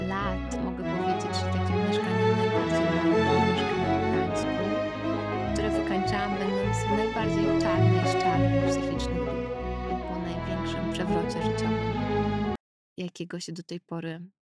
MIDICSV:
0, 0, Header, 1, 6, 480
1, 0, Start_track
1, 0, Tempo, 611621
1, 650, Time_signature, 2, 2, 24, 8
1, 1118, Tempo, 570342
1, 3038, Tempo, 588813
1, 4958, Tempo, 565504
1, 6398, Tempo, 610998
1, 8318, Tempo, 579710
1, 10267, End_track
2, 0, Start_track
2, 0, Title_t, "Violin section"
2, 0, Program_c, 0, 48
2, 411, Note_on_c, 0, 71, 33
2, 412, Note_on_c, 0, 68, 33
2, 473, Note_off_c, 0, 71, 0
2, 475, Note_off_c, 0, 68, 0
2, 654, Note_on_c, 0, 76, 52
2, 762, Note_off_c, 0, 76, 0
2, 771, Note_on_c, 0, 78, 50
2, 887, Note_off_c, 0, 78, 0
2, 893, Note_on_c, 0, 80, 52
2, 1002, Note_on_c, 0, 78, 60
2, 1006, Note_off_c, 0, 80, 0
2, 1360, Note_on_c, 0, 80, 60
2, 1361, Note_off_c, 0, 78, 0
2, 1600, Note_on_c, 0, 81, 72
2, 1604, Note_off_c, 0, 80, 0
2, 2081, Note_off_c, 0, 81, 0
2, 2081, Note_on_c, 0, 76, 74
2, 2545, Note_off_c, 0, 76, 0
2, 2557, Note_on_c, 0, 81, 82
2, 2909, Note_off_c, 0, 81, 0
2, 2920, Note_on_c, 0, 80, 75
2, 3036, Note_on_c, 0, 78, 68
2, 3037, Note_off_c, 0, 80, 0
2, 3156, Note_off_c, 0, 78, 0
2, 3162, Note_on_c, 0, 76, 61
2, 3276, Note_on_c, 0, 78, 62
2, 3279, Note_off_c, 0, 76, 0
2, 3341, Note_off_c, 0, 78, 0
2, 3510, Note_on_c, 0, 75, 60
2, 4105, Note_off_c, 0, 75, 0
2, 4123, Note_on_c, 0, 76, 47
2, 4239, Note_on_c, 0, 80, 48
2, 4241, Note_off_c, 0, 76, 0
2, 4289, Note_off_c, 0, 80, 0
2, 4359, Note_on_c, 0, 78, 50
2, 4480, Note_off_c, 0, 78, 0
2, 4484, Note_on_c, 0, 76, 60
2, 4842, Note_off_c, 0, 76, 0
2, 4842, Note_on_c, 0, 78, 62
2, 5192, Note_on_c, 0, 80, 62
2, 5197, Note_off_c, 0, 78, 0
2, 5313, Note_off_c, 0, 80, 0
2, 5313, Note_on_c, 0, 83, 56
2, 5434, Note_off_c, 0, 83, 0
2, 5435, Note_on_c, 0, 81, 67
2, 5906, Note_off_c, 0, 81, 0
2, 5920, Note_on_c, 0, 76, 66
2, 6391, Note_off_c, 0, 76, 0
2, 6396, Note_on_c, 0, 78, 79
2, 6862, Note_off_c, 0, 78, 0
2, 6862, Note_on_c, 0, 73, 74
2, 7339, Note_on_c, 0, 71, 59
2, 7342, Note_off_c, 0, 73, 0
2, 7821, Note_off_c, 0, 71, 0
2, 7832, Note_on_c, 0, 66, 61
2, 8174, Note_off_c, 0, 66, 0
2, 8199, Note_on_c, 0, 63, 52
2, 8311, Note_on_c, 0, 64, 59
2, 8318, Note_off_c, 0, 63, 0
2, 9039, Note_on_c, 0, 68, 59
2, 9041, Note_off_c, 0, 64, 0
2, 9162, Note_off_c, 0, 68, 0
2, 9165, Note_on_c, 0, 71, 56
2, 9212, Note_off_c, 0, 71, 0
2, 9276, Note_on_c, 0, 69, 65
2, 9748, Note_off_c, 0, 69, 0
2, 9758, Note_on_c, 0, 68, 67
2, 10237, Note_off_c, 0, 68, 0
2, 10237, Note_on_c, 0, 66, 62
2, 10267, Note_off_c, 0, 66, 0
2, 10267, End_track
3, 0, Start_track
3, 0, Title_t, "Violin section"
3, 0, Program_c, 1, 48
3, 0, Note_on_c, 1, 76, 52
3, 394, Note_off_c, 1, 76, 0
3, 661, Note_on_c, 1, 64, 60
3, 766, Note_off_c, 1, 64, 0
3, 778, Note_on_c, 1, 66, 51
3, 888, Note_off_c, 1, 66, 0
3, 889, Note_on_c, 1, 68, 57
3, 1004, Note_off_c, 1, 68, 0
3, 1011, Note_on_c, 1, 66, 60
3, 1359, Note_off_c, 1, 66, 0
3, 1360, Note_on_c, 1, 68, 67
3, 1599, Note_off_c, 1, 68, 0
3, 1608, Note_on_c, 1, 69, 73
3, 2085, Note_off_c, 1, 69, 0
3, 2089, Note_on_c, 1, 64, 85
3, 2559, Note_off_c, 1, 64, 0
3, 2565, Note_on_c, 1, 81, 65
3, 2671, Note_off_c, 1, 81, 0
3, 2676, Note_on_c, 1, 78, 57
3, 2796, Note_off_c, 1, 78, 0
3, 2796, Note_on_c, 1, 81, 55
3, 2916, Note_off_c, 1, 81, 0
3, 2921, Note_on_c, 1, 78, 51
3, 3040, Note_off_c, 1, 78, 0
3, 3040, Note_on_c, 1, 81, 52
3, 3149, Note_off_c, 1, 81, 0
3, 3162, Note_on_c, 1, 78, 46
3, 3279, Note_off_c, 1, 78, 0
3, 3284, Note_on_c, 1, 81, 45
3, 3400, Note_off_c, 1, 81, 0
3, 3400, Note_on_c, 1, 78, 39
3, 3520, Note_off_c, 1, 78, 0
3, 3520, Note_on_c, 1, 72, 42
3, 3631, Note_off_c, 1, 72, 0
3, 3646, Note_on_c, 1, 75, 38
3, 3763, Note_off_c, 1, 75, 0
3, 3767, Note_on_c, 1, 72, 38
3, 3884, Note_off_c, 1, 72, 0
3, 3886, Note_on_c, 1, 75, 35
3, 4001, Note_on_c, 1, 72, 36
3, 4003, Note_off_c, 1, 75, 0
3, 4113, Note_off_c, 1, 72, 0
3, 4117, Note_on_c, 1, 75, 35
3, 4238, Note_on_c, 1, 72, 33
3, 4241, Note_off_c, 1, 75, 0
3, 4361, Note_on_c, 1, 75, 36
3, 4362, Note_off_c, 1, 72, 0
3, 4483, Note_off_c, 1, 75, 0
3, 4722, Note_on_c, 1, 73, 52
3, 4898, Note_off_c, 1, 73, 0
3, 5206, Note_on_c, 1, 73, 51
3, 5379, Note_off_c, 1, 73, 0
3, 5678, Note_on_c, 1, 73, 59
3, 5856, Note_off_c, 1, 73, 0
3, 6159, Note_on_c, 1, 73, 59
3, 6337, Note_off_c, 1, 73, 0
3, 6627, Note_on_c, 1, 73, 70
3, 6802, Note_off_c, 1, 73, 0
3, 7104, Note_on_c, 1, 73, 65
3, 7282, Note_off_c, 1, 73, 0
3, 7583, Note_on_c, 1, 76, 57
3, 7768, Note_off_c, 1, 76, 0
3, 8079, Note_on_c, 1, 75, 50
3, 8258, Note_off_c, 1, 75, 0
3, 8313, Note_on_c, 1, 64, 55
3, 9009, Note_off_c, 1, 64, 0
3, 9047, Note_on_c, 1, 68, 49
3, 9163, Note_off_c, 1, 68, 0
3, 9170, Note_on_c, 1, 71, 52
3, 9287, Note_off_c, 1, 71, 0
3, 9294, Note_on_c, 1, 69, 61
3, 9762, Note_on_c, 1, 68, 66
3, 9766, Note_off_c, 1, 69, 0
3, 10239, Note_off_c, 1, 68, 0
3, 10267, End_track
4, 0, Start_track
4, 0, Title_t, "Cello section"
4, 0, Program_c, 2, 48
4, 157, Note_on_c, 2, 47, 41
4, 547, Note_off_c, 2, 47, 0
4, 650, Note_on_c, 2, 64, 68
4, 760, Note_off_c, 2, 64, 0
4, 774, Note_on_c, 2, 66, 61
4, 888, Note_on_c, 2, 68, 62
4, 889, Note_off_c, 2, 66, 0
4, 1004, Note_off_c, 2, 68, 0
4, 1007, Note_on_c, 2, 66, 61
4, 1364, Note_off_c, 2, 66, 0
4, 1366, Note_on_c, 2, 68, 70
4, 1606, Note_off_c, 2, 68, 0
4, 1606, Note_on_c, 2, 69, 83
4, 2082, Note_on_c, 2, 64, 81
4, 2084, Note_off_c, 2, 69, 0
4, 2554, Note_on_c, 2, 69, 88
4, 2556, Note_off_c, 2, 64, 0
4, 2915, Note_off_c, 2, 69, 0
4, 2917, Note_on_c, 2, 68, 78
4, 3035, Note_on_c, 2, 66, 81
4, 3038, Note_off_c, 2, 68, 0
4, 3156, Note_off_c, 2, 66, 0
4, 3162, Note_on_c, 2, 64, 73
4, 3276, Note_off_c, 2, 64, 0
4, 3277, Note_on_c, 2, 66, 66
4, 3513, Note_off_c, 2, 66, 0
4, 3521, Note_on_c, 2, 63, 64
4, 4111, Note_off_c, 2, 63, 0
4, 4123, Note_on_c, 2, 64, 55
4, 4240, Note_on_c, 2, 68, 54
4, 4244, Note_off_c, 2, 64, 0
4, 4363, Note_off_c, 2, 68, 0
4, 4365, Note_on_c, 2, 66, 51
4, 4485, Note_off_c, 2, 66, 0
4, 4485, Note_on_c, 2, 64, 69
4, 4835, Note_off_c, 2, 64, 0
4, 4840, Note_on_c, 2, 66, 69
4, 5196, Note_off_c, 2, 66, 0
4, 5198, Note_on_c, 2, 68, 66
4, 5316, Note_off_c, 2, 68, 0
4, 5321, Note_on_c, 2, 71, 68
4, 5438, Note_off_c, 2, 71, 0
4, 5440, Note_on_c, 2, 69, 72
4, 5918, Note_off_c, 2, 69, 0
4, 5922, Note_on_c, 2, 64, 79
4, 6392, Note_off_c, 2, 64, 0
4, 6397, Note_on_c, 2, 66, 92
4, 6858, Note_on_c, 2, 61, 82
4, 6863, Note_off_c, 2, 66, 0
4, 7331, Note_off_c, 2, 61, 0
4, 7341, Note_on_c, 2, 59, 65
4, 8063, Note_off_c, 2, 59, 0
4, 8798, Note_on_c, 2, 56, 44
4, 9248, Note_off_c, 2, 56, 0
4, 9279, Note_on_c, 2, 57, 49
4, 9755, Note_on_c, 2, 59, 46
4, 9759, Note_off_c, 2, 57, 0
4, 9992, Note_off_c, 2, 59, 0
4, 9994, Note_on_c, 2, 57, 48
4, 10231, Note_off_c, 2, 57, 0
4, 10232, Note_on_c, 2, 59, 56
4, 10267, Note_off_c, 2, 59, 0
4, 10267, End_track
5, 0, Start_track
5, 0, Title_t, "Viola section"
5, 0, Program_c, 3, 48
5, 159, Note_on_c, 3, 61, 45
5, 389, Note_off_c, 3, 61, 0
5, 405, Note_on_c, 3, 59, 39
5, 649, Note_off_c, 3, 59, 0
5, 649, Note_on_c, 3, 52, 55
5, 760, Note_off_c, 3, 52, 0
5, 767, Note_on_c, 3, 54, 54
5, 883, Note_off_c, 3, 54, 0
5, 891, Note_on_c, 3, 56, 58
5, 1001, Note_on_c, 3, 54, 55
5, 1005, Note_off_c, 3, 56, 0
5, 1353, Note_off_c, 3, 54, 0
5, 1365, Note_on_c, 3, 56, 66
5, 1601, Note_off_c, 3, 56, 0
5, 1611, Note_on_c, 3, 57, 69
5, 2077, Note_off_c, 3, 57, 0
5, 2086, Note_on_c, 3, 52, 69
5, 2557, Note_off_c, 3, 52, 0
5, 2559, Note_on_c, 3, 69, 57
5, 2561, Note_on_c, 3, 57, 58
5, 2669, Note_off_c, 3, 69, 0
5, 2670, Note_off_c, 3, 57, 0
5, 2681, Note_on_c, 3, 66, 53
5, 2682, Note_on_c, 3, 61, 53
5, 2796, Note_on_c, 3, 69, 52
5, 2797, Note_on_c, 3, 57, 49
5, 2798, Note_off_c, 3, 61, 0
5, 2798, Note_off_c, 3, 66, 0
5, 2917, Note_off_c, 3, 57, 0
5, 2917, Note_off_c, 3, 69, 0
5, 2918, Note_on_c, 3, 61, 49
5, 2920, Note_on_c, 3, 66, 46
5, 3038, Note_on_c, 3, 69, 47
5, 3039, Note_off_c, 3, 61, 0
5, 3039, Note_on_c, 3, 57, 48
5, 3040, Note_off_c, 3, 66, 0
5, 3149, Note_off_c, 3, 57, 0
5, 3149, Note_off_c, 3, 69, 0
5, 3156, Note_on_c, 3, 61, 44
5, 3156, Note_on_c, 3, 66, 47
5, 3276, Note_off_c, 3, 61, 0
5, 3276, Note_off_c, 3, 66, 0
5, 3278, Note_on_c, 3, 57, 47
5, 3278, Note_on_c, 3, 69, 47
5, 3390, Note_on_c, 3, 61, 40
5, 3392, Note_on_c, 3, 66, 43
5, 3397, Note_off_c, 3, 57, 0
5, 3398, Note_off_c, 3, 69, 0
5, 3514, Note_off_c, 3, 61, 0
5, 3514, Note_on_c, 3, 63, 40
5, 3515, Note_off_c, 3, 66, 0
5, 3516, Note_on_c, 3, 68, 41
5, 3629, Note_off_c, 3, 63, 0
5, 3629, Note_off_c, 3, 68, 0
5, 3635, Note_on_c, 3, 72, 37
5, 3638, Note_on_c, 3, 60, 37
5, 3756, Note_on_c, 3, 63, 37
5, 3756, Note_on_c, 3, 68, 37
5, 3758, Note_off_c, 3, 72, 0
5, 3759, Note_off_c, 3, 60, 0
5, 3872, Note_on_c, 3, 60, 35
5, 3875, Note_on_c, 3, 72, 35
5, 3878, Note_off_c, 3, 63, 0
5, 3878, Note_off_c, 3, 68, 0
5, 3991, Note_on_c, 3, 68, 34
5, 3993, Note_on_c, 3, 63, 37
5, 3996, Note_off_c, 3, 60, 0
5, 3998, Note_off_c, 3, 72, 0
5, 4108, Note_off_c, 3, 68, 0
5, 4109, Note_off_c, 3, 63, 0
5, 4116, Note_on_c, 3, 60, 36
5, 4118, Note_on_c, 3, 72, 35
5, 4235, Note_on_c, 3, 63, 37
5, 4235, Note_on_c, 3, 68, 37
5, 4240, Note_off_c, 3, 60, 0
5, 4241, Note_off_c, 3, 72, 0
5, 4359, Note_on_c, 3, 72, 34
5, 4360, Note_off_c, 3, 63, 0
5, 4360, Note_off_c, 3, 68, 0
5, 4360, Note_on_c, 3, 60, 34
5, 4482, Note_off_c, 3, 72, 0
5, 4483, Note_off_c, 3, 60, 0
5, 4717, Note_on_c, 3, 61, 51
5, 4718, Note_on_c, 3, 68, 51
5, 4896, Note_off_c, 3, 61, 0
5, 4896, Note_off_c, 3, 68, 0
5, 5191, Note_on_c, 3, 61, 55
5, 5192, Note_on_c, 3, 68, 52
5, 5371, Note_off_c, 3, 61, 0
5, 5371, Note_off_c, 3, 68, 0
5, 5673, Note_on_c, 3, 61, 57
5, 5675, Note_on_c, 3, 68, 56
5, 5853, Note_off_c, 3, 61, 0
5, 5854, Note_off_c, 3, 68, 0
5, 6153, Note_on_c, 3, 61, 65
5, 6154, Note_on_c, 3, 68, 67
5, 6334, Note_off_c, 3, 61, 0
5, 6335, Note_off_c, 3, 68, 0
5, 6623, Note_on_c, 3, 61, 71
5, 6625, Note_on_c, 3, 66, 74
5, 6800, Note_off_c, 3, 61, 0
5, 6801, Note_off_c, 3, 66, 0
5, 7098, Note_on_c, 3, 61, 66
5, 7099, Note_on_c, 3, 66, 64
5, 7279, Note_off_c, 3, 61, 0
5, 7279, Note_off_c, 3, 66, 0
5, 7580, Note_on_c, 3, 68, 53
5, 7581, Note_on_c, 3, 59, 51
5, 7766, Note_off_c, 3, 68, 0
5, 7767, Note_off_c, 3, 59, 0
5, 8071, Note_on_c, 3, 66, 49
5, 8072, Note_on_c, 3, 59, 50
5, 8254, Note_off_c, 3, 66, 0
5, 8255, Note_off_c, 3, 59, 0
5, 8319, Note_on_c, 3, 52, 49
5, 9012, Note_off_c, 3, 52, 0
5, 9044, Note_on_c, 3, 56, 52
5, 9093, Note_off_c, 3, 56, 0
5, 9162, Note_on_c, 3, 59, 51
5, 9210, Note_off_c, 3, 59, 0
5, 9284, Note_on_c, 3, 57, 59
5, 9752, Note_off_c, 3, 57, 0
5, 9756, Note_on_c, 3, 56, 57
5, 10226, Note_off_c, 3, 56, 0
5, 10267, End_track
6, 0, Start_track
6, 0, Title_t, "Double bass section"
6, 0, Program_c, 4, 48
6, 158, Note_on_c, 4, 35, 47
6, 548, Note_off_c, 4, 35, 0
6, 647, Note_on_c, 4, 40, 57
6, 759, Note_off_c, 4, 40, 0
6, 766, Note_on_c, 4, 42, 49
6, 814, Note_off_c, 4, 42, 0
6, 886, Note_on_c, 4, 44, 55
6, 1000, Note_off_c, 4, 44, 0
6, 1000, Note_on_c, 4, 42, 56
6, 1359, Note_on_c, 4, 44, 63
6, 1360, Note_off_c, 4, 42, 0
6, 1603, Note_off_c, 4, 44, 0
6, 1606, Note_on_c, 4, 45, 73
6, 2074, Note_off_c, 4, 45, 0
6, 2083, Note_on_c, 4, 40, 76
6, 2556, Note_off_c, 4, 40, 0
6, 2559, Note_on_c, 4, 30, 68
6, 2982, Note_off_c, 4, 30, 0
6, 3042, Note_on_c, 4, 30, 68
6, 3463, Note_off_c, 4, 30, 0
6, 3518, Note_on_c, 4, 32, 50
6, 3944, Note_off_c, 4, 32, 0
6, 3998, Note_on_c, 4, 32, 47
6, 4426, Note_off_c, 4, 32, 0
6, 4484, Note_on_c, 4, 37, 64
6, 4860, Note_off_c, 4, 37, 0
6, 4957, Note_on_c, 4, 32, 63
6, 5334, Note_off_c, 4, 32, 0
6, 5436, Note_on_c, 4, 33, 63
6, 5815, Note_off_c, 4, 33, 0
6, 5910, Note_on_c, 4, 28, 71
6, 6293, Note_off_c, 4, 28, 0
6, 6398, Note_on_c, 4, 33, 78
6, 6764, Note_off_c, 4, 33, 0
6, 6857, Note_on_c, 4, 33, 81
6, 7238, Note_off_c, 4, 33, 0
6, 7341, Note_on_c, 4, 35, 63
6, 7729, Note_off_c, 4, 35, 0
6, 7830, Note_on_c, 4, 35, 60
6, 8218, Note_off_c, 4, 35, 0
6, 8311, Note_on_c, 4, 28, 47
6, 9008, Note_off_c, 4, 28, 0
6, 9045, Note_on_c, 4, 32, 52
6, 9093, Note_off_c, 4, 32, 0
6, 9168, Note_on_c, 4, 35, 50
6, 9215, Note_off_c, 4, 35, 0
6, 9285, Note_on_c, 4, 33, 55
6, 9753, Note_off_c, 4, 33, 0
6, 9761, Note_on_c, 4, 32, 63
6, 10235, Note_on_c, 4, 39, 54
6, 10238, Note_off_c, 4, 32, 0
6, 10267, Note_off_c, 4, 39, 0
6, 10267, End_track
0, 0, End_of_file